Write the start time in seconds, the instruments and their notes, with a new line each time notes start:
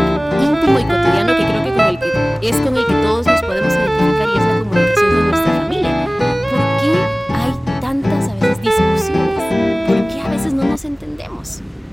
Already playing: upright bass D2, steel-string acoustic guitar D3 F3 A#3 D4 G4, alto saxophone E4
0.17 alto saxophone D4
0.31 steel-string acoustic guitar D3 F3 A#3 D4 G4
0.53 alto saxophone E4
0.66 upright bass A1, steel-string acoustic guitar C#3 E3 A3 C#4 A4, alto saxophone G4
0.89 alto saxophone F4
1.05 steel-string acoustic guitar C#3 E3 A3 C#4 A4
1.28 alto saxophone E4
1.40 upright bass E1, steel-string acoustic guitar C#3 E3 A3 C#4 A4
1.66 alto saxophone G4
1.77 steel-string acoustic guitar C#3 E3 A3 C#4 A4, alto saxophone E5
2.02 alto saxophone C5
2.14 upright bass A1, steel-string acoustic guitar D3 A3 D4 E4 A4
2.52 steel-string acoustic guitar D3 A3 D4 E4 A4
2.76 alto saxophone A#4
2.87 upright bass E2, steel-string acoustic guitar D3 A3 D4 E4 A4, alto saxophone A4
3.25 steel-string acoustic guitar D3 A3 D4 E4 A4, alto saxophone E5
3.42 alto saxophone A#4
3.51 alto saxophone C5
3.61 upright bass D2, steel-string acoustic guitar D3 F3 C4 D4 A4
3.87 alto saxophone A4
3.98 steel-string acoustic guitar D3 F3 C4 D4 A4
4.25 alto saxophone A#4
4.34 upright bass A1, steel-string acoustic guitar D3 F3 C4 D4 A4, alto saxophone A4
4.72 steel-string acoustic guitar D3 F3 C4 D4 A4, alto saxophone C5
4.97 alto saxophone G#4
5.08 upright bass E2, steel-string acoustic guitar E3 B3 D4 G#4
5.32 alto saxophone E4
5.45 upright bass D2, steel-string acoustic guitar E3 B3 D4 G#4
5.70 alto saxophone F#4
5.82 upright bass C#2, steel-string acoustic guitar E3 B3 D4 G#4, alto saxophone E4
6.06 alto saxophone G#4
6.19 upright bass B1, steel-string acoustic guitar E3 B3 D4 G#4, alto saxophone B4
6.44 alto saxophone C#5
6.55 upright bass A1, steel-string acoustic guitar C#3 E3 A3 C#4 A4
6.93 steel-string acoustic guitar C#3 E3 A3 C#4 A4
7.29 upright bass E1, steel-string acoustic guitar C#3 E3 A3 C#4 A4
7.66 steel-string acoustic guitar C#3 E3 A3 C#4 A4
8.03 upright bass A1, steel-string acoustic guitar E3 G3 C4 E4 A4
8.41 steel-string acoustic guitar E3 G3 C4 E4 A4, alto saxophone B4
8.66 alto saxophone A4
8.77 upright bass E2, steel-string acoustic guitar E3 G3 C4 E4 A4
9.02 alto saxophone G4
9.14 steel-string acoustic guitar E3 G3 C4 E4 A4
9.36 steel-string acoustic guitar C4 E4 A4, alto saxophone E4
9.50 upright bass G1, steel-string acoustic guitar C3 G3 A#3 E4 G4
9.87 steel-string acoustic guitar C3 G3 A#3 E4 G4
10.23 upright bass C2, steel-string acoustic guitar C3 G3 A#3 E4 G4
10.61 steel-string acoustic guitar C3 G3 A#3 E4 G4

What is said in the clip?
íntimo y cotidiano que creo que con el que es con el que todos nos podemos identificar y es la comunicación con nuestra familia. ¿Por qué hay tantas a veces discusiones? ¿Por qué a veces no nos entendemos?